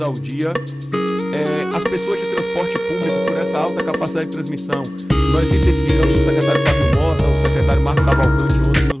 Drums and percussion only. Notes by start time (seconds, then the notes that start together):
0.04 shaker
0.15 shaker
0.29 shaker
0.40 shaker
0.55 cross-stick, shaker
0.67 shaker
0.81 shaker
0.93 shaker
1.07 shaker
1.19 shaker
1.33 shaker
1.46 shaker
1.59 shaker
1.71 shaker
1.85 cross-stick, shaker
1.97 shaker
2.12 shaker
2.23 shaker
2.37 cross-stick, shaker
2.49 shaker
2.63 shaker
2.75 cross-stick, shaker
2.90 shaker
3.01 shaker
3.16 shaker
3.27 cross-stick, shaker
3.42 shaker
3.54 shaker
3.68 shaker
3.79 cross-stick, shaker
3.94 cross-stick, shaker
4.05 shaker
4.21 shaker
4.32 shaker
4.46 shaker
4.57 shaker
4.72 cross-stick, shaker
4.84 shaker
4.98 shaker
5.10 kick, crash, shaker
5.24 shaker
5.36 open hi-hat, shaker
5.50 shaker
5.62 kick, shaker
5.77 shaker
5.88 open hi-hat, shaker
6.03 cross-stick, shaker
6.14 kick, shaker
6.30 shaker
6.41 open hi-hat, shaker
6.55 cross-stick, shaker
6.66 kick, clap, shaker
6.81 shaker
6.93 kick, cross-stick, open hi-hat, shaker
7.07 shaker
7.19 kick, shaker
7.33 shaker
7.45 cross-stick, open hi-hat, shaker
7.59 shaker
7.71 kick, shaker
7.86 shaker
7.97 cross-stick, open hi-hat, shaker
8.12 cross-stick, shaker
8.23 kick, shaker
8.38 shaker
8.50 open hi-hat, shaker
8.64 shaker
8.75 kick, clap, shaker